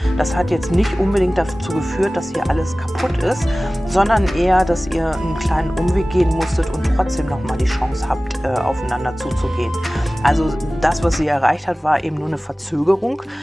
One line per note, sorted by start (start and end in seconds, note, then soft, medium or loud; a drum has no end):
0.00 0.43 A1 loud
0.00 3.38 C3 medium
0.00 3.35 A3 medium
0.00 3.38 A3 medium
0.00 3.38 C4 loud
0.00 3.40 C4 medium
0.00 3.37 E4 medium
0.00 0.18 A4 medium
0.00 impact medium
0.20 0.40 C5 medium
0.32 closed hi-hat medium
0.42 0.59 A2 loud
0.42 0.61 B4 medium
0.58 0.73 A1 loud
0.63 0.82 A4 medium
0.63 cross-stick loud
0.63 closed hi-hat medium
0.74 1.61 A1 loud
0.74 kick medium
0.74 closed hi-hat medium
0.84 1.04 G#4 medium
0.84 clap loud
1.06 1.25 A4 medium
1.17 closed hi-hat medium
1.27 1.68 G#4 medium
1.49 cross-stick medium
1.49 closed hi-hat medium
1.59 1.82 A2 loud
1.70 1.90 A4 loud
1.70 2.31 A5 loud
1.70 closed hi-hat medium
1.81 2.01 A1 loud
1.92 2.11 B4 medium
2.03 closed hi-hat medium
2.13 2.32 A4 medium
2.34 2.54 C5 medium
2.34 3.16 C6 medium
2.34 cross-stick loud
2.34 closed hi-hat medium
2.45 3.07 E2 loud
2.45 kick medium
2.45 closed hi-hat medium
2.56 2.86 B4 medium
2.88 2.98 A4 medium
2.88 closed hi-hat medium
2.99 3.18 F4 medium
2.99 clap loud
2.99 closed hi-hat medium
3.10 3.41 A2 loud
3.10 kick loud
3.20 3.41 A5 medium
3.20 cross-stick loud
3.20 closed hi-hat loud
3.31 closed hi-hat medium
3.37 6.78 E3 medium
3.37 6.80 E4 medium
3.42 4.14 E1 loud
3.42 6.81 D3 medium
3.42 11.23 A3 medium
3.42 6.78 A3 medium
3.42 3.61 E4 medium
3.42 6.81 E4 medium
3.42 kick loud
3.42 closed hi-hat medium
3.47 6.83 D5 medium
3.63 3.82 G#4 medium
3.75 closed hi-hat medium
3.85 4.04 F4 medium
4.06 4.25 E4 medium
4.06 cross-stick loud
4.06 closed hi-hat medium
4.17 5.41 E1 loud
4.17 kick medium
4.17 closed hi-hat medium
4.27 4.47 D4 loud
4.27 clap loud
4.49 4.68 E4 medium
4.60 closed hi-hat medium
4.70 5.11 D4 medium
4.92 cross-stick medium
4.92 closed hi-hat loud
5.13 5.32 E4 medium
5.13 5.74 B5 loud
5.13 closed hi-hat medium
5.35 5.54 F4 medium
5.45 5.86 E1 loud
5.45 kick medium
5.45 closed hi-hat medium
5.56 5.75 E4 medium
5.77 5.97 G#4 medium
5.77 6.81 A5 medium
5.77 cross-stick loud
5.77 closed hi-hat medium
5.88 6.11 E1 loud
5.88 kick medium
5.88 closed hi-hat medium
5.99 6.18 A4 medium
6.10 6.20 E2 loud
6.20 6.51 B1 loud
6.20 6.61 G#4 medium
6.20 kick loud
6.31 closed hi-hat medium
6.41 clap loud
6.41 closed hi-hat medium
6.52 6.75 E1 loud
6.52 kick loud
6.63 6.82 A4 medium
6.63 cross-stick medium
6.63 closed hi-hat medium
6.74 6.84 E2 loud
6.74 closed hi-hat medium
6.79 10.21 A3 medium
6.79 10.23 E4 medium
6.84 7.29 A1 loud
6.84 10.24 C3 medium
6.84 10.24 C4 medium
6.84 7.04 A4 medium
6.84 kick loud
6.84 closed hi-hat medium
6.90 10.26 C4 medium
7.06 7.25 C5 medium
7.17 closed hi-hat medium
7.27 7.45 A2 loud
7.27 7.47 B4 medium
7.43 7.59 A1 loud
7.49 7.68 A4 medium
7.49 cross-stick loud
7.49 closed hi-hat medium
7.60 8.47 A1 loud
7.60 kick medium
7.60 closed hi-hat medium
7.70 7.90 G#4 medium
7.70 clap loud
7.92 8.11 A4 medium
8.02 closed hi-hat medium
8.13 8.54 G#4 medium
8.35 cross-stick medium
8.35 closed hi-hat loud
8.45 8.68 A2 loud
8.56 8.75 A4 loud
8.56 9.17 A5 medium
8.56 closed hi-hat medium
8.67 8.87 A1 loud
8.78 8.97 B4 medium
8.89 closed hi-hat medium
8.99 9.18 A4 medium
9.20 9.40 C5 medium
9.20 10.02 C6 medium
9.20 cross-stick medium
9.20 closed hi-hat medium
9.31 9.93 E2 loud
9.31 kick medium
9.31 closed hi-hat medium
9.42 9.72 B4 medium
9.74 9.84 A4 medium
9.74 closed hi-hat medium
9.84 10.04 F4 medium
9.84 clap loud
9.84 closed hi-hat medium
9.95 10.26 A2 loud
9.95 kick loud
10.06 10.26 A5 medium
10.06 cross-stick medium
10.06 closed hi-hat loud
10.17 closed hi-hat medium
10.22 11.23 E3 medium
10.22 11.23 E4 medium
10.27 10.99 E1 loud
10.27 11.23 D3 medium
10.27 11.23 A3 medium
10.27 10.47 E4 medium
10.27 11.23 E4 loud
10.27 kick loud
10.27 closed hi-hat medium
10.33 11.23 D5 medium
10.49 10.68 G#4 medium
10.60 closed hi-hat medium
10.70 10.90 F4 medium
10.92 11.11 E4 medium
10.92 cross-stick loud
10.92 closed hi-hat medium
11.02 11.23 E1 loud
11.02 kick medium
11.02 closed hi-hat medium
11.13 11.23 D4 medium
11.13 clap loud